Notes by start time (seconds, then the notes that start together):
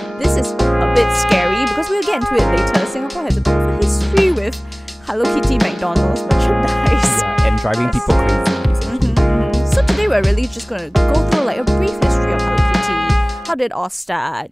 Already playing: G#3 A#3 D#4 F4
0.24 C#2 G#3 A#3 D#4 F4, closed hi-hat
0.45 closed hi-hat
0.59 A#1 G#3 C4 C#4 F4 G#4, closed hi-hat
0.96 closed hi-hat
1.15 closed hi-hat
1.31 snare, closed hi-hat
1.67 closed hi-hat
1.86 closed hi-hat
2.02 F4, closed hi-hat
2.21 G#4, muted fingered electric bass stroke, closed hi-hat
2.38 G#1 G#3 C4 C#4 F4 A#4, closed hi-hat
2.57 closed hi-hat
2.74 snare, closed hi-hat
3.10 closed hi-hat
3.29 C2, closed hi-hat
3.45 C#2 G#3 A#3 D#4 F4, closed hi-hat
3.81 C#2, closed hi-hat
4.01 snare, closed hi-hat
4.17 snare, closed hi-hat
4.36 closed hi-hat
4.53 closed hi-hat
4.72 closed hi-hat
4.88 closed hi-hat
5.07 closed hi-hat
5.23 G#3 A#3 D#4 F4, closed hi-hat
5.43 G#1, closed hi-hat
5.60 snare, closed hi-hat
5.79 closed hi-hat
5.95 C#2 G#3 A#3 D#4 F4, closed hi-hat
6.16 closed hi-hat
6.30 A#1 G#3 C4 C#4 F4 G#4, kick, closed hi-hat
6.68 closed hi-hat
6.86 kick, closed hi-hat
7.03 snare, closed hi-hat
7.38 kick, closed hi-hat
7.58 closed hi-hat
7.74 F4, closed hi-hat
7.93 G#4, muted fingered electric bass stroke, closed hi-hat
8.09 G#1 G#3 C4 C#4 F4 A#4, kick, closed hi-hat
8.29 closed hi-hat
8.46 snare, closed hi-hat
8.64 kick
8.81 closed hi-hat
9.01 C2, closed hi-hat
9.17 C#2 G#3 A#3 D#4 F4, kick, closed hi-hat
9.53 C#2, closed hi-hat
9.72 kick, snare, closed hi-hat
9.88 snare, closed hi-hat
10.24 kick, closed hi-hat
10.43 closed hi-hat
10.59 closed hi-hat
10.79 closed hi-hat
10.95 G#3 A#3 D#4 F4, kick, closed hi-hat
11.15 G#1, closed hi-hat
11.31 snare, closed hi-hat
11.67 C#2 G#3 A#3 D#4 F4, closed hi-hat
11.87 closed hi-hat
12.02 A#1 G#3 C4 C#4 F4 G#4, kick, closed hi-hat
12.39 closed hi-hat
12.58 kick, closed hi-hat
12.74 snare, closed hi-hat
13.09 kick, closed hi-hat
13.29 closed hi-hat
13.45 F4, closed hi-hat